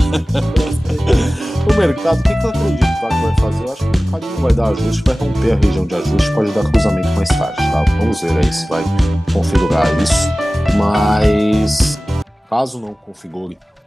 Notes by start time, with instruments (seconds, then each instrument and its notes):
0.00 fingered electric bass E2, clean electric guitar D4 G4 B4, kick, closed hi-hat
0.14 muted clean electric guitar stroke, closed hi-hat
0.28 fingered electric bass A1, muted clean electric guitar stroke, open hi-hat
0.42 clean electric guitar D4 G4 C#5, closed hi-hat
0.56 clean electric guitar D4 G4 B4, kick, snare, closed hi-hat
0.70 fingered electric bass D#1, muted clean electric guitar stroke, closed hi-hat
0.84 fingered electric bass E1, muted clean electric guitar stroke, open hi-hat
0.98 fingered electric bass D#1, clean electric guitar D4 G4 B4, closed hi-hat
1.12 fingered electric bass E1, clean electric guitar D4 G4 B4, kick, closed hi-hat
1.26 muted clean electric guitar stroke, closed hi-hat
1.40 clean electric guitar D4 G4 C#5, open hi-hat
1.54 fingered electric bass E1, clean electric guitar D4 G4 C#5, closed hi-hat
1.69 fingered electric bass E2, grand piano D5, muted clean electric guitar stroke, kick, snare, closed hi-hat
1.83 muted clean electric guitar stroke, closed hi-hat
1.96 clean electric guitar D4 G4 B4, open hi-hat
2.11 fingered electric bass B1, muted clean electric guitar stroke, closed hi-hat
2.25 fingered electric bass B1, grand piano E5, muted clean electric guitar stroke, kick, closed hi-hat
2.40 muted clean electric guitar stroke, closed hi-hat
2.54 fingered electric bass D2, clean electric guitar D4 G4 B4, open hi-hat
2.68 muted clean electric guitar stroke, closed hi-hat
2.82 fingered electric bass E2, grand piano G5, kick, snare, closed hi-hat
2.95 muted clean electric guitar stroke, closed hi-hat
3.10 fingered electric bass E2, clean electric guitar D4 G4 B4, grand piano A5, open hi-hat
3.23 fingered electric bass F1, muted clean electric guitar stroke, closed hi-hat
3.37 fingered electric bass F#1, clean electric guitar E4 A4 C#5, kick, closed hi-hat
3.52 closed hi-hat
3.65 muted clean electric guitar stroke, open hi-hat
3.79 fingered electric bass F#1, clean electric guitar E4 A4 C#5, closed hi-hat
3.94 fingered electric bass F#2, kick, snare, closed hi-hat
4.07 muted clean electric guitar stroke, closed hi-hat
4.22 clean electric guitar E4 A4 C#5, open hi-hat
4.35 fingered electric bass E2, clean electric guitar E4 A4 C#5, closed hi-hat
4.50 fingered electric bass C#2, muted clean electric guitar stroke, kick, closed hi-hat
4.63 clean electric guitar E4 A4 C#5, closed hi-hat
4.77 fingered electric bass A1, clean electric guitar E4 A4 C#5, open hi-hat
4.91 muted clean electric guitar stroke, closed hi-hat
5.06 muted clean electric guitar stroke, kick, snare, closed hi-hat
5.20 fingered electric bass B1, clean electric guitar E4 A4 C#5, closed hi-hat
5.34 fingered electric bass C2, clean electric guitar E4 A4 C#5, open hi-hat
5.48 fingered electric bass C#2, muted clean electric guitar stroke, closed hi-hat
5.62 fingered electric bass D2, clean electric guitar E4 F#4 C#5, kick, closed hi-hat
5.77 muted clean electric guitar stroke, closed hi-hat
5.91 clean electric guitar E4 F#4 D5, open hi-hat
6.05 fingered electric bass D2, clean electric guitar E4 F#4 D5, closed hi-hat
6.19 fingered electric bass D3, grand piano D5, kick, snare, closed hi-hat
6.32 muted clean electric guitar stroke, closed hi-hat
6.47 clean electric guitar E4 F#4 C#5, open hi-hat
6.61 fingered electric bass D2, muted clean electric guitar stroke, closed hi-hat
6.74 fingered electric bass D2, grand piano E5, muted clean electric guitar stroke, kick, closed hi-hat
6.89 muted clean electric guitar stroke, closed hi-hat
7.03 fingered electric bass E2, clean electric guitar E4 F#4 C#5, open hi-hat
7.16 muted clean electric guitar stroke, closed hi-hat
7.30 fingered electric bass D3, grand piano F#5, kick, snare, closed hi-hat
7.44 muted clean electric guitar stroke, closed hi-hat
7.58 fingered electric bass D2, clean electric guitar E4 F#4 C#5, grand piano G5, open hi-hat
7.73 fingered electric bass D#2, muted clean electric guitar stroke, closed hi-hat
7.87 fingered electric bass E2, clean electric guitar D4 G4 B4, kick, closed hi-hat
8.01 closed hi-hat
8.15 muted clean electric guitar stroke, open hi-hat
8.28 fingered electric bass E2, clean electric guitar D4 G4 B4, closed hi-hat
8.43 fingered electric bass E3, kick, snare, closed hi-hat
8.56 muted clean electric guitar stroke, closed hi-hat
8.71 clean electric guitar D4 G4 B4, open hi-hat
8.86 fingered electric bass G2, clean electric guitar D4 G4 B4, closed hi-hat
8.99 fingered electric bass E2, clean electric guitar D4 G4 B4, kick, snare
9.14 muted clean electric guitar stroke
9.28 fingered electric bass E2, muted clean electric guitar stroke, snare
9.42 clean electric guitar D4 G4 C#5
9.55 grand piano B4, kick, snare
9.70 fingered electric bass D2, clean electric guitar D4 G4 B4, snare
9.82 fingered electric bass D2, clean electric guitar D4 G4 B4, grand piano D5, snare
9.98 fingered electric bass D#2, muted clean electric guitar stroke, snare
10.10 fingered electric bass E1, clean electric guitar D4 G4 B4, grand piano E5, kick, crash
10.25 muted clean electric guitar stroke, closed hi-hat
10.38 clean electric guitar D4 G4 C#5, grand piano D5, open hi-hat
10.53 fingered electric bass E1, clean electric guitar D4 G4 C#5, closed hi-hat
10.66 fingered electric bass E2, grand piano E5, muted clean electric guitar stroke, kick, snare, closed hi-hat
10.82 muted clean electric guitar stroke, closed hi-hat
10.94 fingered electric bass D2, clean electric guitar E4 F#4 C#5, grand piano F#5, open hi-hat
11.09 muted clean electric guitar stroke, closed hi-hat
11.22 grand piano E5, muted clean electric guitar stroke, kick, closed hi-hat
11.37 muted clean electric guitar stroke, closed hi-hat
11.51 fingered electric bass D2, clean electric guitar E4 F#4 C#5, open hi-hat
11.66 muted clean electric guitar stroke, closed hi-hat
11.80 fingered electric bass D3, kick, snare, closed hi-hat
11.94 muted clean electric guitar stroke, closed hi-hat
12.08 fingered electric bass E1, clean electric guitar D4 G4 B4, open hi-hat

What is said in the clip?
o mercado, o que, que eu acredito tá, que vai fazer? Eu acho que o mercado não vai dar ajuste, vai romper a região de ajuste, pode dar cruzamento mais tarde, tá? Vamos ver aí se vai configurar isso. Mas caso não configure